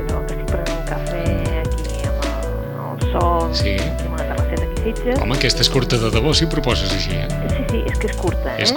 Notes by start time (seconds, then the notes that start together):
Already playing: D3 D4 F#4 A4
0.09 D1 D3 E5, kick, closed hi-hat
0.28 D3, closed hi-hat
0.48 D1 D3 D5, kick, closed hi-hat
0.67 D3 E5, snare, clap, closed hi-hat
0.87 D3 D5, closed hi-hat
1.06 F#3 D5 E5, closed hi-hat
1.26 D1 C#5 D5, kick, closed hi-hat
1.45 A1 A2 A3 E4 B4 C#5, kick, closed hi-hat
1.64 A1 A2 B4, kick, closed hi-hat
1.72 closed hi-hat
1.78 closed hi-hat
1.84 A2 C#5, closed hi-hat
1.89 closed hi-hat
1.94 closed hi-hat
1.99 closed hi-hat
2.04 A1 A2 D5, kick, closed hi-hat
2.23 A2 E5, snare, clap, closed hi-hat
2.42 A2 B4, closed hi-hat
2.63 C#3
3.01 B1 B2 D4 F#4 B4, kick, closed hi-hat
3.21 B1 B2 D5, kick, closed hi-hat
3.40 B2, closed hi-hat
3.59 B1 B2 D5, kick, closed hi-hat
3.79 B2 E5, snare, clap, closed hi-hat
3.99 F#2 B2 D3 D5, closed hi-hat
4.18 F#2 B2 D3 C#5 E5, closed hi-hat
4.38 B1 B4 D5, kick, closed hi-hat
4.57 E1 E3 E4 G#4 B4, kick, closed hi-hat
4.77 E1 E3 A4, kick, closed hi-hat
4.96 E3 G#4, closed hi-hat
5.16 E1 E3 D5, kick, closed hi-hat
5.35 E3 E5, snare, clap, closed hi-hat
5.54 E3 B4, closed hi-hat
5.61 closed hi-hat
5.68 closed hi-hat
5.74 F#3, closed hi-hat
5.94 open hi-hat
6.13 D1 D3 D4 A4, kick, closed hi-hat
6.32 D1 D3 E5, kick, closed hi-hat
6.52 D3, closed hi-hat
6.71 D1 D3 D5, kick, closed hi-hat
6.90 D3 E5, snare, clap, closed hi-hat
7.10 F#2 A2 D3 D5, closed hi-hat
7.30 F#2 A2 D3 F#3 D5 E5, closed hi-hat
7.49 D1 C#5 D5, kick, closed hi-hat
7.69 A1 A2 A3 E4 B4 C#5, kick, closed hi-hat
7.88 A1 A2 B4, kick, closed hi-hat
7.95 closed hi-hat
8.01 closed hi-hat
8.08 A2 C#5, closed hi-hat
8.13 closed hi-hat
8.18 closed hi-hat
8.22 closed hi-hat
8.27 A1 A2 D5, kick, closed hi-hat
8.47 A2 E5
8.65 A2 B4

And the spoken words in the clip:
Allò que estic prenent un cafè mm. aquí amb el, el sol, sí. aquí amb una terrasseta aquí Sitges. Home, aquesta és curta de debò, si ho proposes així, eh? Sí, sí, és que és curta. És eh?